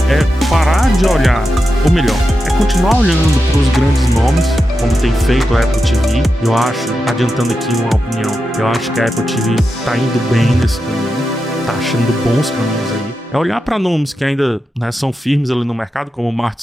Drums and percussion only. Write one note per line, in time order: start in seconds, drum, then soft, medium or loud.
0.21 kick medium
0.21 closed hi-hat medium
0.41 snare loud
0.41 closed hi-hat medium
0.62 closed hi-hat medium
0.74 closed hi-hat medium
0.78 closed hi-hat medium
0.83 closed hi-hat medium
0.94 closed hi-hat medium
1.04 closed hi-hat medium
1.08 closed hi-hat medium
1.11 closed hi-hat medium
1.25 kick loud
1.25 closed hi-hat medium
1.36 high woodblock medium
1.45 closed hi-hat medium
1.57 closed hi-hat medium
1.57 high woodblock medium
1.62 closed hi-hat medium
1.66 closed hi-hat medium
1.87 kick medium
1.87 closed hi-hat medium
2.08 snare loud
2.08 closed hi-hat medium
2.29 kick medium
2.29 closed hi-hat medium
2.40 closed hi-hat medium
2.45 closed hi-hat medium
2.50 closed hi-hat medium
2.61 closed hi-hat medium
2.70 closed hi-hat medium
2.74 closed hi-hat medium
2.77 closed hi-hat medium
2.91 kick loud
2.91 closed hi-hat medium
3.12 closed hi-hat medium
3.24 closed hi-hat soft
3.28 closed hi-hat medium
3.33 closed hi-hat medium
3.54 closed hi-hat medium
3.75 clap loud
3.75 closed hi-hat medium
3.95 closed hi-hat medium
4.07 closed hi-hat soft
4.12 closed hi-hat medium
4.16 closed hi-hat medium
4.28 closed hi-hat medium
4.37 closed hi-hat medium
4.41 closed hi-hat medium
4.44 closed hi-hat medium
4.58 kick loud
4.58 closed hi-hat medium
4.79 closed hi-hat medium
4.90 closed hi-hat soft
4.95 closed hi-hat medium
4.99 closed hi-hat medium
5.20 closed hi-hat medium
5.41 clap loud
5.41 closed hi-hat medium
5.62 closed hi-hat medium
5.74 closed hi-hat soft
5.78 closed hi-hat medium
5.83 closed hi-hat medium
5.94 closed hi-hat medium
6.04 closed hi-hat soft
6.08 closed hi-hat medium
6.11 closed hi-hat medium
6.25 kick loud
6.25 closed hi-hat medium
6.45 closed hi-hat medium
6.57 closed hi-hat soft
6.62 closed hi-hat medium
6.66 closed hi-hat medium
6.87 closed hi-hat medium
7.08 clap medium
7.08 closed hi-hat medium
7.29 closed hi-hat medium
7.40 closed hi-hat soft
7.45 closed hi-hat medium
7.50 closed hi-hat medium
7.61 closed hi-hat medium
7.71 closed hi-hat soft
7.74 closed hi-hat medium
7.77 closed hi-hat medium
7.91 kick loud
7.91 closed hi-hat medium
8.12 closed hi-hat medium
8.24 closed hi-hat soft
8.28 closed hi-hat medium
8.33 closed hi-hat medium
8.54 closed hi-hat medium
8.75 clap medium
8.75 closed hi-hat medium
8.96 closed hi-hat medium
9.07 closed hi-hat soft
9.12 closed hi-hat medium
9.17 closed hi-hat medium
9.28 closed hi-hat medium
9.37 closed hi-hat soft
9.41 closed hi-hat medium
9.44 closed hi-hat medium
9.58 kick loud
9.58 crash medium
10.41 mid tom medium
10.53 floor tom medium
10.62 kick medium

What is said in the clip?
É parar de olhar, ou melhor, é continuar olhando para os grandes nomes, como tem feito a Apple TV. Eu acho, adiantando aqui uma opinião, eu acho que a Apple TV tá indo bem nesse caminho tá achando bons caminhos aí. É olhar para nomes que ainda né, são firmes ali no mercado, como o Martin